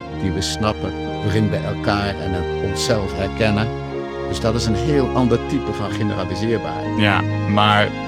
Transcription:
0.00 0.13 A#3 soft
0.00 0.13 F4 soft
0.00 0.13 A#4 soft
0.00 0.11 C5 medium
0.08 2.93 D#2 medium
0.08 1.04 D#2 medium
0.08 2.94 D#3 medium
0.08 1.97 D#4 medium
0.08 0.56 A#4 medium
0.08 0.57 A#4 medium
0.08 2.01 G5 medium
0.57 1.06 G#4 medium
0.57 1.04 A#4 medium
1.04 1.98 G3 soft
1.04 1.54 G#3 medium
1.04 1.98 D#4 soft
1.04 1.99 G4 medium
1.04 1.98 A#4 soft
1.04 1.99 C5 medium
1.54 2.97 G4 medium
2.01 2.94 G3 soft
2.01 2.94 D#4 soft
2.01 2.98 G4 medium
2.01 2.96 A#4 medium
2.01 2.94 A#4 soft
2.01 2.96 G5 medium
2.47 2.97 C5 medium
2.96 3.90 C#2 medium
2.96 5.87 C#2 medium
2.96 5.87 C#3 medium
2.96 3.92 F4 medium
2.96 3.93 G#4 medium
2.96 3.89 C#5 medium
2.96 3.93 F5 medium
2.96 3.91 F5 medium
3.90 5.86 F4 medium
3.90 4.42 G#4 medium
3.90 4.86 G#4 soft
3.90 4.40 A#4 medium
3.90 4.86 C#5 medium
3.90 4.88 F5 medium
3.94 4.86 G#3 soft
3.94 4.87 C#5 soft
4.39 4.86 G#4 medium
4.39 4.91 A#4 medium
4.87 5.83 G#3 soft
4.87 5.83 G#4 medium
4.87 5.36 C#5 medium
4.87 5.85 G#5 medium
4.91 5.84 C#4 soft
4.91 5.83 G#4 soft
4.91 5.85 G#4 medium
5.37 5.87 C5 medium
5.85 8.07 G#1 medium
5.85 8.07 G#2 medium
5.85 6.81 G#2 medium
5.85 7.78 D#4 medium
5.85 6.36 C5 medium
5.85 6.34 C5 medium
5.85 6.82 G#5 medium
6.34 6.83 A#4 medium
6.34 8.07 C5 medium
6.84 7.79 A#3 soft
6.84 7.79 G#4 soft
6.84 7.33 C5 medium
6.84 7.79 C5 soft
6.84 7.83 D#5 medium
6.84 7.33 A#5 medium
7.30 7.81 A#4 medium
7.30 8.07 G#5 medium
7.81 8.07 A#3 soft
7.81 8.07 C4 medium
7.81 8.07 G#4 soft
7.81 8.07 C5 medium
7.81 8.07 C5 soft
7.81 8.07 F5 medium

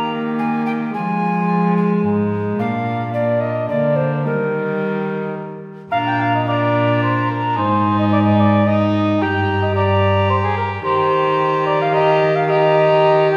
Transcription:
0.00 0.96 D#3 medium
0.00 0.92 A#3 medium
0.00 0.91 G4 medium
0.00 0.12 A#5 medium
0.39 0.65 G#5 medium
0.66 0.72 G5 medium
0.94 2.05 F3 medium
0.94 2.61 G#3 medium
0.94 2.02 F4 medium
0.94 1.75 G#5 loud
1.77 2.04 G#5 medium
2.04 2.58 G#2 medium
2.04 2.61 D#4 medium
2.59 3.70 A#2 medium
2.59 3.13 A#3 medium
2.59 3.13 D4 medium
2.59 3.10 F5 medium
3.13 3.68 A#3 medium
3.13 3.68 D4 medium
3.13 3.42 D5 medium
3.40 3.68 D#5 medium
3.69 4.27 D3 soft
3.69 4.27 A#3 medium
3.69 4.26 D4 medium
3.69 3.97 D5 medium
3.96 4.24 C5 medium
4.24 5.72 D#3 medium
4.24 5.72 G3 medium
4.24 5.64 D#4 medium
4.24 5.35 A#4 medium
5.91 7.58 A#2 medium
5.91 6.44 D4 medium
5.91 5.98 F5 loud
5.91 6.43 A#5 medium
6.07 6.20 G5 loud
6.21 6.34 F5 medium
6.35 6.48 D#5 medium
6.47 7.58 D4 medium
6.47 7.02 D5 loud
6.47 7.58 A#5 medium
7.03 7.29 C5 medium
7.31 7.57 A#4 medium
7.57 9.23 G#2 medium
7.57 8.67 D#4 medium
7.57 7.98 C5 loud
7.57 8.65 G#5 medium
7.99 8.05 D#5 medium
8.13 8.19 D5 loud
8.25 8.41 D#5 medium
8.40 8.69 D5 loud
8.66 9.23 D#4 medium
8.66 9.21 D#5 medium
8.66 9.20 G#5 medium
9.21 10.84 G2 medium
9.21 9.75 G4 medium
9.21 9.62 G5 loud
9.21 9.75 A#5 medium
9.62 9.75 D#5 medium
9.75 10.83 G4 medium
9.75 10.29 D5 loud
9.75 10.83 A#5 medium
10.30 10.36 C5 medium
10.44 10.57 G#4 medium
10.57 10.70 A#4 medium
10.84 13.37 D#3 medium
10.84 11.92 G4 medium
10.84 11.65 C5 loud
10.84 11.92 A#5 medium
11.66 11.80 D5 loud
11.82 11.94 F5 loud
11.94 12.48 G4 medium
11.94 12.37 D#5 loud
11.94 12.29 A#5 medium
12.36 12.52 F5 loud
12.48 13.37 G4 medium
12.48 13.31 D#5 loud
12.48 13.27 A#5 medium
13.32 13.37 G5 loud

